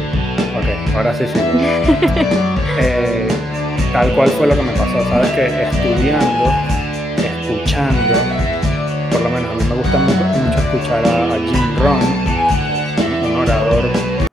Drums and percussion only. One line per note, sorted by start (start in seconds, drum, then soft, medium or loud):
0.13 kick loud
0.38 snare loud
0.38 closed hi-hat medium
0.62 kick loud
0.86 kick loud
0.86 closed hi-hat medium
1.35 snare loud
1.35 closed hi-hat medium
1.84 kick loud
1.84 closed hi-hat medium
2.08 kick medium
2.31 snare loud
2.31 closed hi-hat medium
2.57 kick loud
2.81 kick loud
2.81 closed hi-hat medium
2.81 shaker medium
3.05 shaker medium
3.29 snare loud
3.29 closed hi-hat medium
3.29 shaker medium
3.54 shaker medium
3.78 kick loud
3.78 closed hi-hat medium
3.78 shaker medium
4.02 kick medium
4.02 shaker medium
4.26 snare loud
4.26 closed hi-hat medium
4.26 shaker medium
4.51 kick loud
4.51 shaker medium
4.64 snare soft
4.76 kick loud
4.76 closed hi-hat medium
4.76 shaker medium
5.00 shaker medium
5.23 snare loud
5.23 closed hi-hat medium
5.23 shaker loud
5.48 shaker medium
5.72 kick loud
5.72 closed hi-hat medium
5.72 shaker loud
5.97 kick loud
5.97 shaker medium
6.20 snare loud
6.20 closed hi-hat medium
6.20 shaker medium
6.45 kick loud
6.45 shaker medium
6.69 kick loud
6.69 closed hi-hat medium
6.69 shaker loud
6.93 shaker medium
7.18 snare loud
7.18 closed hi-hat medium
7.18 shaker medium
7.42 shaker medium
7.66 kick loud
7.66 closed hi-hat medium
7.66 shaker medium
7.90 kick loud
7.90 shaker medium
8.14 snare loud
8.14 closed hi-hat medium
8.14 shaker medium
8.39 kick medium
8.39 shaker medium
8.51 snare soft
8.62 kick loud
8.62 closed hi-hat medium
8.62 shaker medium
8.87 shaker medium
9.12 snare loud
9.12 closed hi-hat medium
9.12 shaker medium
9.36 shaker medium
9.59 kick loud
9.59 closed hi-hat medium
9.59 shaker loud
9.84 kick loud
9.84 shaker medium
10.08 snare loud
10.08 closed hi-hat medium
10.08 shaker loud
10.33 snare medium
10.33 shaker medium
10.45 floor tom medium
10.57 kick loud
10.57 closed hi-hat medium
10.57 shaker loud
10.81 shaker medium
11.05 snare loud
11.05 closed hi-hat medium
11.05 shaker loud
11.30 shaker medium
11.53 kick loud
11.53 closed hi-hat medium
11.53 shaker medium
11.78 kick loud
12.01 snare loud
12.01 closed hi-hat medium
12.01 shaker medium
12.26 kick loud
12.26 shaker medium
12.49 kick loud
12.49 closed hi-hat medium
12.49 shaker medium
12.75 shaker medium
12.98 snare loud
12.98 closed hi-hat medium
12.98 shaker medium
13.23 shaker medium
13.46 kick loud
13.46 closed hi-hat medium
13.46 shaker medium
13.71 kick loud
13.71 shaker medium
13.94 snare loud
13.94 closed hi-hat medium
13.94 shaker medium
14.20 kick loud
14.20 shaker medium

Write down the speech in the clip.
Ok, ahora sí sigo. Eh, tal cual fue lo que me pasó. Sabes que estudiando, escuchando, por lo menos a mí me gusta mucho escuchar a, Jim Rohn, que es un, orador